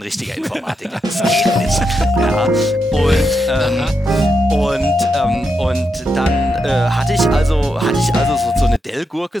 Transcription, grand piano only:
2.16 2.28 F3 medium
2.16 2.28 A#3 soft
2.16 2.28 D#4 soft
2.16 2.28 G#4 medium
2.47 2.59 F3 medium
2.47 2.59 A#3 medium
2.47 2.59 D#4 medium
2.47 2.60 A#4 medium
4.06 4.17 D#3 medium
4.06 4.17 G#3 soft
4.06 4.17 C#4 medium
4.06 4.17 G4 medium
6.05 6.23 G3 soft
6.05 6.23 C4 soft
6.05 6.23 F4 soft
6.05 6.24 A#4 medium
7.18 7.29 F3 medium
7.18 7.30 A#3 medium
7.18 7.30 D#4 medium
7.18 7.30 G#4 medium
7.81 7.92 F3 medium
7.81 7.92 A#3 medium
7.81 7.92 D#4 medium
7.81 7.93 G#4 medium

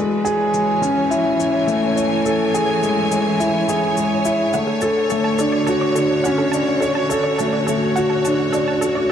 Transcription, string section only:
0.00 4.54 E3 medium
0.00 1.80 F#4 medium
0.00 1.07 B4 medium
0.31 9.12 C#5 medium
0.60 5.67 G#5 medium
4.54 9.11 D3 medium
5.39 9.12 F#4 medium

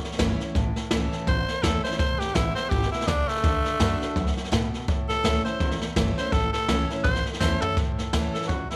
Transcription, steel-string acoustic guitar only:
0.00 0.53 E2 medium
0.19 0.39 E3 medium
0.19 0.40 A3 loud
0.19 0.40 C#4 loud
0.19 0.39 E4 loud
0.40 0.56 C#4 medium
0.40 0.55 E4 medium
0.56 1.25 A2 medium
0.91 1.26 E3 loud
0.91 1.26 A3 loud
0.91 1.27 C#4 medium
0.91 1.27 E4 medium
1.28 1.97 E2 medium
1.64 1.84 E3 medium
1.64 1.84 A3 medium
1.64 1.85 C#4 medium
1.64 1.83 E4 medium
1.85 2.00 C#4 soft
1.85 1.99 E4 medium
2.00 2.69 E2 loud
2.35 2.55 E3 medium
2.35 2.56 G#3 medium
2.35 2.56 B3 medium
2.35 2.55 E4 loud
2.56 2.72 B3 soft
2.56 2.71 E4 medium
2.72 3.07 B2 medium
3.08 3.42 C#3 medium
3.44 3.79 D3 medium
3.80 4.00 D3 medium
3.80 4.01 A3 medium
3.80 4.01 D4 loud
3.80 4.00 F#4 loud
4.01 4.17 D4 medium
4.01 4.16 F#4 medium
4.17 4.51 F#2 medium
4.52 4.87 B2 medium
4.88 5.57 A2 medium
5.24 5.44 E3 medium
5.24 5.45 A3 medium
5.24 5.45 C#4 loud
5.24 5.44 E4 loud
5.45 5.61 C#4 soft
5.45 5.59 E4 medium
5.61 6.30 E2 medium
5.96 6.17 E3 loud
5.96 6.17 A3 medium
5.96 6.17 C#4 medium
5.96 6.17 E4 loud
6.18 6.33 C#4 medium
6.18 6.32 E4 medium
6.33 7.02 A2 loud
6.69 6.89 E3 medium
6.69 6.90 A3 medium
6.69 6.90 C#4 loud
6.69 6.89 E4 loud
6.91 7.05 C#4 medium
6.91 7.05 E4 medium
7.04 7.74 E2 medium
7.41 7.61 E3 medium
7.41 7.61 A3 medium
7.41 7.62 C#4 loud
7.41 7.61 E4 loud
7.62 7.78 C#4 medium
7.62 7.77 E4 medium
7.78 8.46 A2 medium
8.13 8.48 E3 medium
8.13 8.48 A3 medium
8.13 8.48 C#4 loud
8.13 8.49 E4 loud
8.50 8.76 E2 medium

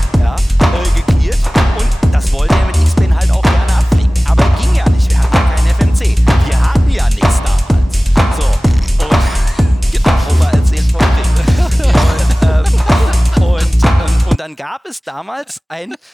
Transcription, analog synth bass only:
0.14 0.29 F1 medium
0.37 0.45 F1 medium
0.50 0.63 F1 medium
0.61 0.76 C2 medium
0.85 0.99 F1 loud
1.08 1.16 D#1 loud
1.21 1.28 D#1 medium
1.32 1.47 D#1 medium
1.56 1.70 D#1 medium
1.79 1.94 D#1 medium
2.03 2.18 A#1 medium
2.27 2.34 D#1 medium
2.39 2.46 D#1 loud
2.50 2.65 D#1 loud
2.74 2.88 D#2 medium
2.97 3.05 A#1 loud
3.10 3.17 A#1 medium
3.21 3.36 A#1 medium
3.45 3.59 A#1 medium
3.68 3.83 A#1 medium
3.92 4.07 A#1 medium
4.16 4.23 A#1 medium
4.28 4.41 A#1 medium
4.39 4.54 F2 medium
4.63 4.77 A#1 loud
4.86 4.94 A#1 loud
4.99 5.06 A#1 medium
5.10 5.25 A#1 medium
5.34 5.48 A#1 medium
5.57 5.72 A#1 medium
5.81 5.96 A#1 medium
6.05 6.12 A#1 medium
6.17 6.30 A#1 medium
6.28 6.43 F2 medium
6.52 6.66 A#1 loud
6.75 6.83 F1 medium
6.88 6.95 F1 medium
6.99 7.14 F1 medium
7.23 7.37 F1 medium
7.46 7.61 F1 medium
7.70 7.85 F1 medium
7.94 8.01 F1 medium
8.06 8.19 F1 medium
8.17 8.32 C2 medium
8.41 8.55 F1 loud
8.64 8.72 D#1 medium
8.76 8.83 D#1 medium
8.88 9.03 D#1 medium
9.12 9.26 D#1 medium
9.35 9.50 D#1 medium
9.59 9.73 A#1 medium
9.82 9.90 D#1 medium
9.94 10.02 D#1 loud
10.06 10.21 D#1 loud
10.30 10.44 D#2 medium
10.53 10.61 A#1 medium
10.65 10.72 A#1 medium
10.77 10.91 A#1 medium
11.01 11.15 A#1 medium
11.24 11.39 A#1 medium
11.48 11.62 A#1 medium
11.71 11.79 A#1 medium
11.84 11.96 A#1 medium
11.95 12.10 F2 medium
12.19 12.33 A#1 loud
12.42 12.50 A#1 loud
12.54 12.61 A#1 medium
12.66 12.81 A#1 medium
12.90 13.04 A#1 medium
13.13 13.28 A#1 medium
13.37 13.51 A#1 medium
13.60 13.68 A#1 medium
13.73 13.85 A#1 medium
13.84 13.99 F2 medium
14.08 14.22 A#1 loud
14.31 14.36 F1 medium

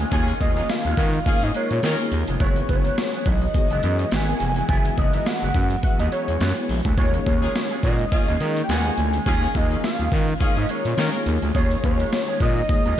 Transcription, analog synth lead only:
0.13 0.25 G#5 loud
0.41 0.71 D#5 loud
0.70 1.27 F5 loud
1.27 1.45 F5 loud
1.43 1.55 D#5 medium
1.56 2.09 C#5 medium
2.42 2.68 C#5 medium
2.70 3.29 C#5 loud
3.27 4.14 D#5 loud
4.13 4.69 G#5 loud
4.70 4.96 G#5 loud
4.98 5.29 D#5 loud
5.27 5.83 F#5 loud
5.84 5.99 F#5 loud
6.00 6.11 D#5 medium
6.12 6.65 C#5 medium
6.98 7.24 C#5 medium
7.27 7.80 C#5 loud
7.84 8.59 D#5 loud
8.64 8.71 G5 medium
8.70 9.27 G#5 loud
9.27 9.58 G#5 loud
9.56 9.84 D#5 loud
9.85 10.37 F5 loud
10.42 10.59 F5 loud
10.58 10.70 D#5 medium
10.71 11.23 C#5 medium
11.56 11.82 C#5 medium
11.85 12.37 C#5 loud
12.42 12.99 D#5 loud

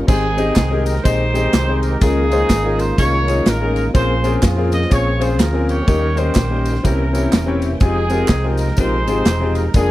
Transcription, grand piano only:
0.07 0.82 G#2 medium
0.07 0.25 C4 medium
0.07 0.25 D#4 medium
0.07 0.25 G4 medium
0.07 0.25 G#4 medium
0.07 0.25 C5 medium
0.37 0.53 C4 medium
0.37 0.53 D#4 medium
0.37 0.53 G4 medium
0.37 0.54 G#4 medium
0.37 0.54 D#5 loud
0.71 0.92 C4 medium
0.71 0.93 D#4 medium
0.71 0.93 G4 medium
0.71 0.93 G#4 medium
0.71 0.93 A#4 medium
1.04 1.21 C4 medium
1.04 1.22 D#4 medium
1.04 1.22 G4 medium
1.04 1.22 G#4 medium
1.04 1.22 D#5 medium
1.34 1.50 C4 medium
1.34 1.51 D#4 medium
1.34 1.51 G4 medium
1.34 1.51 G#4 medium
1.34 1.51 D#5 medium
1.67 1.89 C4 medium
1.67 1.90 D#4 medium
1.67 1.90 G4 medium
1.67 1.90 G#4 medium
1.67 1.90 C5 medium
2.01 2.76 C#3 medium
2.01 2.18 C#4 medium
2.01 2.19 D#4 medium
2.01 2.19 F4 medium
2.01 2.19 G#4 medium
2.01 2.19 A#4 medium
2.31 2.47 C#4 medium
2.31 2.47 D#4 medium
2.31 2.47 F4 medium
2.31 2.48 G#4 medium
2.31 2.48 C5 medium
2.64 2.86 C#4 medium
2.64 2.86 D#4 medium
2.64 2.86 F4 medium
2.64 2.87 G#4 medium
2.64 2.87 A#4 medium
2.98 3.15 C#4 medium
2.98 3.15 D#4 medium
2.98 3.16 F4 medium
2.98 3.16 G#4 medium
2.98 3.16 C#5 medium
3.27 3.43 C#4 medium
3.27 3.44 D#4 medium
3.27 3.44 F4 medium
3.27 3.44 G#4 medium
3.27 3.44 C#5 medium
3.61 3.82 C#4 medium
3.61 3.83 D#4 medium
3.61 3.83 F4 medium
3.61 3.83 G#4 medium
3.61 3.83 A#4 medium
3.94 4.69 A#2 medium
3.94 4.11 C4 medium
3.94 4.11 C#4 medium
3.94 4.12 F4 medium
3.94 4.12 G#4 medium
3.94 4.12 A#4 medium
4.24 4.40 C4 medium
4.24 4.40 C#4 medium
4.24 4.40 F4 medium
4.24 4.41 G#4 medium
4.24 4.41 A#4 medium
4.56 4.79 C4 medium
4.56 4.79 C#4 medium
4.56 4.79 F4 medium
4.56 4.79 G#4 medium
4.56 4.80 A#4 medium
4.89 5.07 C4 medium
4.89 5.08 C#4 medium
4.89 5.08 F4 medium
4.89 5.08 G#4 medium
4.89 5.08 C#5 medium
5.20 5.36 C4 medium
5.20 5.36 C#4 medium
5.20 5.37 F4 medium
5.20 5.37 G#4 medium
5.20 5.37 C5 medium
5.53 5.75 C4 medium
5.53 5.75 C#4 medium
5.53 5.76 F4 medium
5.53 5.76 G#4 medium
5.53 5.76 A#4 medium
5.87 6.62 D#3 medium
5.87 6.04 A#3 medium
5.87 6.04 C#4 medium
5.87 6.05 D#4 medium
5.87 6.05 G4 medium
5.87 6.05 A#4 medium
6.16 6.33 A#3 medium
6.16 6.33 C#4 medium
6.16 6.33 D#4 medium
6.16 6.34 G4 medium
6.16 6.34 C5 medium
6.50 6.72 A#3 medium
6.50 6.72 C#4 medium
6.50 6.72 D#4 medium
6.50 6.73 G4 medium
6.50 6.73 A#4 medium
6.83 7.58 C3 medium
6.83 7.01 C4 medium
6.83 7.01 C#4 medium
6.83 7.01 E4 medium
6.83 7.02 G4 medium
6.83 7.02 A#4 medium
7.13 7.29 C4 medium
7.13 7.30 C#4 medium
7.13 7.30 E4 medium
7.13 7.30 G4 medium
7.13 7.30 C#5 medium
7.46 7.68 C4 medium
7.46 7.69 C#4 medium
7.46 7.69 E4 medium
7.46 7.69 G4 medium
7.46 7.69 C#5 medium
7.80 7.98 C4 medium
7.80 7.98 D#4 medium
7.80 7.98 F4 medium
7.80 7.98 G4 medium
7.80 7.99 G#4 medium
8.10 8.26 C4 medium
8.10 8.26 D#4 medium
8.10 8.27 F4 medium
8.10 8.27 G4 medium
8.10 8.27 A#4 medium
8.44 8.65 C4 medium
8.44 8.66 D#4 medium
8.44 8.66 F4 medium
8.44 8.66 G4 medium
8.44 8.66 A#4 medium
8.78 8.94 C4 medium
8.78 8.95 D#4 medium
8.78 8.95 F4 medium
8.78 8.95 G4 medium
8.78 8.95 A#4 medium
9.07 9.23 C4 medium
9.07 9.23 D#4 medium
9.07 9.24 F4 medium
9.07 9.24 G4 medium
9.07 9.24 G#4 medium
9.40 9.62 C4 medium
9.40 9.62 D#4 medium
9.40 9.62 F4 medium
9.40 9.63 G4 medium
9.40 9.63 G#4 medium
9.75 9.91 A#3 medium
9.75 9.91 D4 medium
9.75 9.91 F4 medium
9.75 9.91 G#4 medium
9.75 9.91 A#4 medium

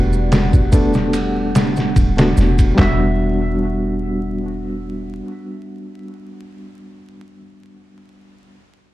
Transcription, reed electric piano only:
0.00 0.72 A3 medium
0.00 0.73 B3 medium
0.00 0.74 D4 medium
0.00 0.70 F#4 medium
0.00 2.80 B4 medium
0.72 1.50 A3 medium
0.72 1.51 B3 medium
0.72 1.51 D4 medium
0.72 1.51 A4 loud
2.17 2.73 A3 medium
2.17 2.74 B3 medium
2.17 2.74 D4 medium
2.17 2.75 F#4 medium
2.75 6.89 G3 medium
2.75 6.92 B3 medium
2.79 6.94 D4 medium
2.79 6.96 F#4 loud

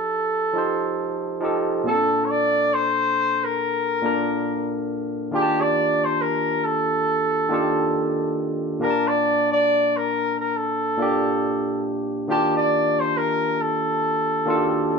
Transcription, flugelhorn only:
0.00 1.39 A4 medium
1.87 2.26 A4 loud
2.25 2.32 C#5 medium
2.30 2.75 D5 loud
2.74 3.46 C5 loud
3.44 4.74 A#4 medium
5.35 5.63 G4 loud
5.61 6.06 D5 loud
6.05 6.23 C5 loud
6.21 6.66 A#4 loud
6.64 8.38 A4 loud
8.83 9.10 A#4 loud
9.08 9.51 D5 loud
9.52 9.98 D5 loud
9.97 10.39 A#4 loud
10.39 10.58 A#4 medium
10.57 11.86 A4 medium
12.31 12.54 G4 loud
12.57 13.02 D5 loud
13.00 13.19 C5 loud
13.17 13.63 A#4 loud
13.61 14.98 A4 medium

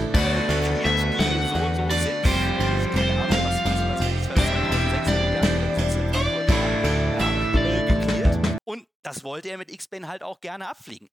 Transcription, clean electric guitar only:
0.00 0.13 A2 medium
0.00 0.13 D3 medium
0.00 0.14 A3 medium
0.00 0.14 D4 medium
0.00 0.15 E4 loud
0.14 2.23 D3 medium
0.14 2.24 A3 loud
0.14 2.24 B3 loud
0.14 2.25 F#4 medium
2.24 4.34 F3 loud
2.24 4.34 G3 medium
2.24 4.35 C4 loud
2.24 4.35 G4 loud
4.36 6.45 E3 medium
4.36 6.46 C4 medium
4.36 6.51 D4 loud
4.36 6.47 G4 loud
6.48 8.58 A2 medium
6.48 8.58 D3 medium
6.48 8.58 A3 medium
6.48 8.58 D4 loud
6.48 8.58 E4 loud

